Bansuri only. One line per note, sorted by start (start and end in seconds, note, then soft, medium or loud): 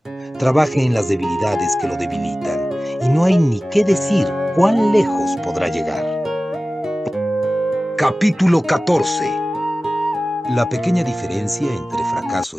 1.23 1.54 A#5 medium
1.53 1.83 G#5 medium
1.82 2.41 F5 medium
2.41 2.46 F5 medium
2.45 2.72 D#5 medium
2.71 3.02 C#5 medium
3.01 3.30 F5 medium
3.31 3.38 D#5 medium
3.61 4.80 C#5 medium
4.78 5.10 A#5 medium
5.08 5.37 G#5 medium
5.37 5.97 F5 medium
5.95 6.26 D#5 medium
6.25 6.56 C#5 medium
6.54 6.85 F5 medium
6.84 7.12 D#5 medium
7.12 8.29 C5 medium
8.64 8.80 D#5 medium
8.79 8.95 F#5 medium
8.94 9.55 G#5 medium
9.54 9.83 A#5 medium
9.83 10.15 A#5 medium
10.13 10.42 G#5 medium
10.43 10.71 G#5 medium
10.73 10.84 E5 medium
10.84 11.58 F5 medium
11.92 12.19 A#5 medium
12.22 12.27 A#5 medium
12.26 12.44 G#5 medium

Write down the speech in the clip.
Trabaje en las debilidades que lo debilitan, y no hay ni qué decir cuán lejos podrá llegar. Capítulo 14 La pequeña diferencia entre fracaso